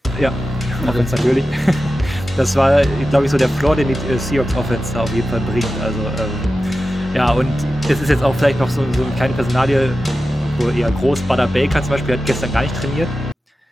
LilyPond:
<<
  \new Staff \with { instrumentName = "Distorted electric guitar" } { \clef bass \time 4/4 \key b \minor \tempo 4 = 54 b,,4 d,8. fis,8. d,8. b,,8. | b,,4 d,8. fis,8. d,8. b,,8. | b,,4 d,8. fis,8. d,8. b,,8. | }
  \new Staff \with { instrumentName = "Picked electric bass" } { \clef bass \time 4/4 \key b \minor b,,,4 d,,8. fis,,8. d,,8. b,,,8. | b,,,4 d,,8. fis,,8. d,,8. b,,,8. | b,,,4 d,,8. fis,,8. d,,8. b,,,8. | }
  \new DrumStaff \with { instrumentName = "Drums" } \drummode { \time 4/4 <bd cymr>8 cymr8 <cymr sn>8 cymr16 bd16 cymr8 <bd cymr>8 <cymr sn>16 bd16 cymr8 | <bd cymr>8 cymr8 <cymr sn>8 cymr16 bd16 cymr8 <bd cymr>8 <cymr sn>16 bd16 cymr8 | <bd cymr>8 cymr8 <cymr sn>8 cymr16 bd16 cymr8 <bd cymr>8 <cymr sn>16 bd16 cymr8 | }
>>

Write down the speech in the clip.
Ja, Offense natürlich. Das war, glaube ich, so der Floor, den die äh, Seahawks Offense da auf jeden Fall bringt. Also ähm, ja, und es ist jetzt auch vielleicht noch so, so eine kleine Personalie, wo eher groß. Butter Baker zum Beispiel hat gestern gar nicht trainiert.